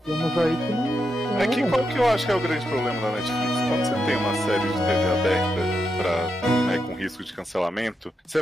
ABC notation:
X:1
M:6/8
L:1/16
Q:3/8=76
K:B
V:1 name="Violin"
d f d f d f d f d f d f | e f e f e f e f e f e f | d f d f d f g e g e g e | f d f d f d f e f e f e |
f2 z8 z2 |]
V:2 name="Violin"
d4 c2 B4 G2 | A12 | d4 c2 B6 | c4 B2 A6 |
B2 z8 z2 |]
V:3 name="Viola"
D6 G6 | F2 D2 C2 F2 D2 C2 | D6 E6 | D6 F3 z3 |
D2 z8 z2 |]
V:4 name="Cello" clef=bass
B,,12 | A,,12 | B,,6 G,,6 | F,,8- F,,2 z2 |
B,,2 z8 z2 |]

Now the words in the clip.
temos aí que não É que qual que eu acho que é o grande problema da Netflix? Quando você tem uma série de TV aberta pra, né, com risco de cancelamento, você